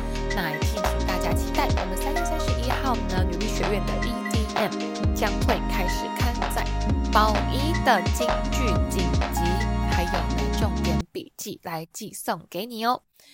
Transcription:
0.00 0.37 D#1 medium
0.00 0.95 A#3 medium
0.00 0.96 C#4 medium
0.00 0.97 F4 medium
0.00 0.99 G4 loud
0.00 3.14 G4 medium
0.00 3.14 C#5 medium
0.00 6.86 D#5 medium
0.00 3.14 A#5 medium
0.15 open hi-hat medium
0.30 claves medium
0.30 shaker medium
0.53 claves medium
0.62 kick loud
0.62 open hi-hat medium
0.76 0.82 D#5 medium
0.76 shaker medium
0.85 1.07 A#1 loud
0.85 0.95 D#5 medium
0.85 clap loud
0.98 1.05 A#3 medium
0.98 1.06 C#4 medium
0.98 1.07 F4 medium
0.98 shaker soft
1.02 1.07 G4 medium
1.07 1.30 D#1 medium
1.07 1.27 A#3 medium
1.07 1.29 C#4 medium
1.07 1.30 F4 medium
1.07 1.33 D#5 medium
1.07 open hi-hat medium
1.11 1.31 C5 medium
1.23 shaker medium
1.28 2.49 D#1 medium
1.28 2.81 A#3 medium
1.28 2.82 C#4 medium
1.28 kick loud
1.33 2.84 F4 medium
1.33 2.85 G4 loud
1.46 shaker soft
1.55 open hi-hat medium
1.69 kick loud
1.69 shaker medium
1.78 clap loud
2.01 open hi-hat medium
2.16 2.36 F5 loud
2.16 claves medium
2.16 shaker medium
2.39 2.45 D#5 medium
2.48 2.73 A#1 medium
2.48 2.57 D#5 medium
2.48 kick loud
2.48 open hi-hat medium
2.63 shaker medium
2.71 3.16 D#1 loud
2.71 clap loud
2.84 2.91 A#3 medium
2.84 2.92 C#4 medium
2.84 2.93 F4 medium
2.84 2.93 G4 medium
2.84 shaker soft
2.92 3.15 A#3 medium
2.92 3.15 C#4 medium
2.92 3.16 F4 medium
2.92 open hi-hat medium
2.97 3.17 C5 medium
3.09 shaker medium
3.13 4.67 G#3 medium
3.13 4.68 C4 medium
3.17 4.09 F1 medium
3.17 11.01 G#3 medium
3.17 4.69 D#4 medium
3.17 4.71 G4 loud
3.17 11.01 F5 medium
3.17 5.02 C6 medium
3.17 kick loud
3.32 shaker soft
3.41 open hi-hat medium
3.55 shaker medium
3.64 clap loud
3.88 open hi-hat medium
4.02 claves medium
4.02 shaker medium
4.25 claves medium
4.34 kick loud
4.34 open hi-hat medium
4.49 shaker medium
4.57 clap loud
4.69 4.77 G#3 medium
4.69 4.78 C4 medium
4.69 4.79 D#4 medium
4.69 4.79 G4 medium
4.69 shaker soft
4.78 4.98 G#3 medium
4.78 5.01 C4 medium
4.78 5.02 D#4 medium
4.78 5.02 A#4 medium
4.78 open hi-hat medium
4.95 shaker medium
5.00 5.95 F1 loud
5.00 6.30 G#3 loud
5.00 6.31 C4 medium
5.00 kick loud
5.04 6.32 D#4 medium
5.04 6.34 G4 loud
5.04 6.88 A#5 medium
5.18 shaker soft
5.27 open hi-hat medium
5.41 kick loud
5.41 shaker medium
5.50 clap loud
5.73 open hi-hat medium
5.88 claves medium
5.88 shaker medium
6.20 6.68 F1 loud
6.20 kick loud
6.20 open hi-hat medium
6.31 6.85 G#3 medium
6.31 6.87 C4 medium
6.31 shaker medium
6.36 6.88 D#4 medium
6.36 6.90 G4 medium
6.43 clap loud
6.57 shaker soft
6.66 6.88 G#1 medium
6.66 open hi-hat medium
6.81 shaker medium
6.86 7.82 A#1 loud
6.86 8.39 G#3 loud
6.86 8.40 C4 medium
6.86 kick loud
6.90 8.42 C#4 medium
6.90 8.43 F4 loud
6.90 11.01 A#5 medium
6.90 11.01 C#6 medium
7.04 shaker soft
7.13 open hi-hat medium
7.27 shaker medium
7.36 clap loud
7.59 open hi-hat medium
7.74 claves medium
7.74 shaker medium
7.97 claves medium
8.06 kick loud
8.06 open hi-hat medium
8.20 8.26 D#5 medium
8.20 shaker medium
8.29 8.51 F1 loud
8.29 8.38 D#5 medium
8.29 clap loud
8.42 8.49 G#3 medium
8.42 8.50 C4 medium
8.42 8.51 C#4 medium
8.42 shaker soft
8.46 8.51 F4 medium
8.50 8.74 A#1 medium
8.50 8.70 G#3 medium
8.50 8.73 C4 medium
8.50 8.74 C#4 medium
8.50 8.77 D#5 medium
8.50 open hi-hat medium
8.54 8.75 G#4 medium
8.67 shaker medium
8.72 9.93 A#1 medium
8.72 10.25 G#3 loud
8.72 10.26 C4 medium
8.72 kick loud
8.77 10.28 C#4 medium
8.77 10.29 F4 loud
8.90 shaker soft
8.99 open hi-hat medium
9.14 kick loud
9.14 shaker medium
9.22 clap loud
9.37 9.61 G#5 loud
9.45 open hi-hat medium
9.60 claves medium
9.60 shaker medium
9.92 10.17 F1 medium
9.92 10.01 G#5 medium
9.92 kick loud
9.92 open hi-hat medium
10.07 10.12 G#5 medium
10.07 shaker soft
10.15 10.61 A#1 medium
10.15 clap loud
10.28 10.35 G#3 medium
10.28 10.36 C4 medium
10.28 10.37 C#4 medium
10.28 shaker soft
10.32 10.37 F4 medium
10.36 10.56 G#3 medium
10.36 10.59 C4 medium
10.36 10.60 C#4 medium
10.36 open hi-hat medium
10.40 10.61 G#4 medium
10.53 shaker medium
10.57 11.01 G#3 loud
10.57 11.01 A#3 medium
10.62 11.01 C#2 loud
10.62 11.01 D#4 medium
10.62 11.01 F4 loud
10.62 kick loud
10.76 shaker soft
10.85 open hi-hat medium

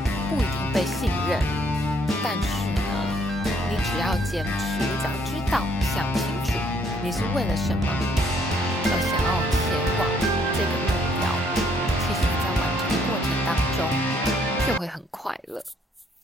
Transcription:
0.05 0.37 G1 medium
0.05 0.38 G2 loud
0.05 kick medium
0.05 open hi-hat medium
0.39 1.03 C2 medium
0.39 1.06 C3 loud
0.39 kick medium
0.39 open hi-hat soft
0.74 snare loud
0.74 open hi-hat medium
1.07 1.38 F2 medium
1.07 1.40 F3 loud
1.07 kick medium
1.07 open hi-hat soft
1.41 2.04 D2 medium
1.41 2.08 D3 medium
1.41 kick medium
1.41 open hi-hat medium
1.74 open hi-hat soft
2.08 2.40 G2 medium
2.08 2.42 G3 medium
2.08 snare medium
2.08 open hi-hat medium
2.41 2.74 G1 medium
2.41 2.76 G2 loud
2.41 kick medium
2.41 open hi-hat soft
2.76 3.40 G1 medium
2.76 3.43 G2 loud
2.76 2.94 G4 medium
2.76 kick loud
2.76 open hi-hat medium
2.94 3.10 A#4 medium
3.10 3.28 D5 medium
3.10 open hi-hat soft
3.29 3.44 G5 medium
3.44 3.75 F1 medium
3.44 3.77 F2 medium
3.44 3.78 A#5 medium
3.44 snare loud
3.44 open hi-hat medium
3.78 4.10 A#1 medium
3.78 4.11 A#2 loud
3.78 5.09 G5 medium
3.78 kick medium
3.78 open hi-hat soft
4.12 4.44 G1 medium
4.12 4.39 G2 medium
4.12 kick medium
4.12 open hi-hat medium
4.46 4.77 G1 medium
4.46 4.79 G2 medium
4.46 open hi-hat soft
4.80 5.43 C2 medium
4.80 5.46 C3 loud
4.80 snare loud
4.80 open hi-hat medium
5.14 open hi-hat medium
5.46 5.79 G1 medium
5.46 5.79 G2 loud
5.46 kick medium
5.46 open hi-hat medium
5.81 6.45 C2 medium
5.81 6.48 C3 loud
5.81 kick medium
5.81 open hi-hat soft
6.14 snare loud
6.14 open hi-hat medium
6.48 7.12 A#1 loud
6.48 7.15 A#2 loud
6.48 kick medium
6.48 open hi-hat soft
6.83 snare soft
7.15 7.79 G1 medium
7.15 7.83 G2 medium
7.15 mid tom medium
7.50 kick medium
7.65 mid tom medium
7.82 8.14 C2 medium
7.82 8.16 C3 loud
7.82 floor tom medium
8.00 snare medium
8.17 8.38 F1 loud
8.17 8.50 F2 medium
8.17 8.50 C3 loud
8.17 8.51 F3 loud
8.17 10.85 C4 medium
8.17 10.85 F4 medium
8.17 10.86 A4 medium
8.17 kick loud
8.17 crash loud
8.51 8.83 F2 medium
8.51 8.72 F2 medium
8.51 8.83 C3 medium
8.51 8.85 F3 medium
8.51 ride medium
8.69 snare soft
8.84 9.06 F1 medium
8.84 9.17 F2 medium
8.84 9.18 C3 medium
8.84 9.19 F3 loud
8.84 9.20 C5 loud
8.84 snare loud
8.84 ride loud
9.18 9.39 F1 medium
9.18 9.50 F2 medium
9.18 9.52 C3 medium
9.18 9.52 F3 medium
9.18 10.16 A4 loud
9.18 kick medium
9.18 ride medium
9.52 9.74 D#2 medium
9.52 9.85 F2 medium
9.52 9.85 C3 medium
9.52 9.86 F3 loud
9.52 kick loud
9.52 ride medium
9.86 10.07 A1 medium
9.86 10.17 F2 medium
9.86 10.18 C3 medium
9.86 10.19 F3 loud
9.86 kick medium
9.86 ride medium
10.18 10.40 F1 medium
10.18 10.51 F2 medium
10.18 10.52 C3 medium
10.18 10.52 F3 medium
10.18 snare loud
10.18 ride medium
10.23 10.91 G4 medium
10.52 10.75 D#2 medium
10.52 10.85 F2 medium
10.52 10.85 C3 loud
10.52 10.86 F3 loud
10.52 ride medium
10.86 11.09 F1 loud
10.86 11.17 F2 medium
10.86 11.18 C3 medium
10.86 11.19 F3 loud
10.86 13.22 F4 medium
10.86 12.87 F4 medium
10.86 13.22 A4 medium
10.86 13.22 C5 medium
10.86 kick loud
10.86 ride medium
11.18 11.52 F2 medium
11.18 11.42 F2 medium
11.18 11.53 C3 medium
11.18 11.54 F3 medium
11.18 ride medium
11.53 11.76 F1 medium
11.53 11.85 F2 medium
11.53 11.86 C3 medium
11.53 11.87 F3 loud
11.53 snare loud
11.53 ride loud
11.86 12.09 F1 medium
11.86 12.19 F2 medium
11.86 12.20 C3 medium
11.86 12.20 F3 medium
11.86 kick medium
11.86 ride medium
12.20 12.44 D#2 medium
12.20 12.53 F2 loud
12.20 12.53 C3 loud
12.20 12.55 F3 loud
12.20 kick loud
12.20 ride medium
12.54 12.77 A1 medium
12.54 12.86 F2 medium
12.54 12.87 C3 medium
12.54 12.87 F3 medium
12.54 kick medium
12.54 ride medium
12.88 13.10 B1 medium
12.88 13.20 F2 medium
12.88 13.21 C3 medium
12.88 13.21 F3 medium
12.88 snare loud
12.88 ride medium
13.22 13.44 C2 medium
13.22 13.54 C3 loud
13.22 13.56 G3 loud
13.22 13.56 C4 loud
13.22 14.78 C4 medium
13.22 14.78 D#4 medium
13.22 14.78 G4 medium
13.22 ride medium
13.55 13.79 C2 medium
13.55 13.90 C3 medium
13.55 13.90 G3 medium
13.55 13.91 C4 medium
13.55 kick loud
13.55 ride medium
13.90 14.24 C3 medium
13.90 14.12 C3 medium
13.90 14.24 G3 medium
13.90 14.25 C4 loud
13.90 ride medium
14.09 snare soft
14.22 14.45 C2 medium
14.22 14.58 C3 medium
14.22 14.59 G3 medium
14.22 14.59 C4 medium
14.22 14.58 D5 loud
14.22 ride medium
14.27 snare loud
14.57 14.78 C2 medium
14.57 14.78 C3 medium
14.57 14.78 G3 medium
14.57 14.78 C4 loud
14.57 14.78 C5 loud
14.57 kick medium
14.57 ride medium

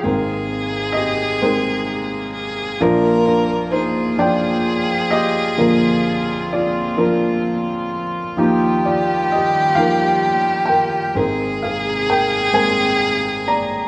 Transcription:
0.00 1.22 G#3 medium
0.00 0.93 G#4 medium
0.00 2.33 G#4 loud
0.00 0.99 F5 loud
0.04 2.77 G#1 medium
0.04 2.77 G#2 soft
0.04 2.79 C3 medium
0.04 2.79 G#3 medium
0.04 5.55 A#3 medium
0.04 1.22 C4 medium
0.04 1.22 A#4 medium
0.92 1.39 G4 medium
0.92 1.42 D#5 medium
1.42 2.61 G#3 medium
1.42 2.61 C4 medium
1.42 2.44 D#4 medium
1.42 2.61 A#4 medium
1.42 2.42 C5 medium
2.33 2.84 G#4 medium
2.80 5.54 A#1 medium
2.80 5.54 A#2 medium
2.80 8.34 F3 medium
2.80 3.99 F3 medium
2.80 3.26 D4 medium
2.80 11.12 F4 medium
2.80 3.24 A#4 medium
2.80 3.73 A#4 loud
3.25 3.70 D4 medium
3.25 3.74 A#4 medium
3.72 4.16 D#4 medium
3.72 7.87 G#4 loud
3.72 4.15 C5 medium
4.18 5.37 F3 medium
4.18 5.37 D4 medium
4.18 5.08 F4 medium
4.18 5.14 D5 medium
4.18 5.37 G5 medium
5.11 6.47 G4 medium
5.11 6.54 D#5 loud
5.57 8.34 A#1 medium
5.57 8.34 A#2 medium
5.57 6.77 D3 medium
5.57 6.77 F3 medium
5.57 8.35 C4 medium
5.57 6.77 A#4 medium
6.53 6.96 F4 medium
6.53 7.00 D5 medium
6.97 8.17 F3 medium
6.97 6.99 D4 medium
6.97 8.00 D4 medium
6.97 8.17 A#4 medium
8.37 11.13 D#2 medium
8.37 11.14 D#3 medium
8.37 9.57 F3 medium
8.37 11.14 G3 medium
8.37 9.58 D#4 medium
8.37 11.18 G4 loud
8.37 9.34 G4 medium
8.85 9.30 F4 medium
8.85 9.33 D5 medium
9.32 9.75 D#5 medium
9.36 9.76 G4 medium
9.75 10.96 F3 medium
9.75 10.96 D#4 medium
9.75 10.96 G4 medium
9.75 10.67 A#4 medium
9.75 10.72 F5 medium
10.66 11.13 A#4 medium
10.66 11.11 G5 medium
11.15 13.87 G#1 medium
11.15 13.87 G#2 medium
11.15 13.87 C3 medium
11.15 12.34 G#3 medium
11.15 13.87 A#3 medium
11.15 12.34 C4 medium
11.15 13.87 G#4 medium
11.15 13.87 G#4 loud
11.15 12.08 A#4 medium
11.62 12.07 G#4 medium
11.62 12.06 F5 medium
12.09 12.52 A#4 medium
12.09 12.57 G5 medium
12.53 13.72 G#3 medium
12.53 13.72 C4 medium
12.53 13.72 A#4 medium
12.53 13.42 C5 medium
12.53 13.43 G#5 medium
13.48 13.87 D5 medium
13.48 13.87 A#5 medium

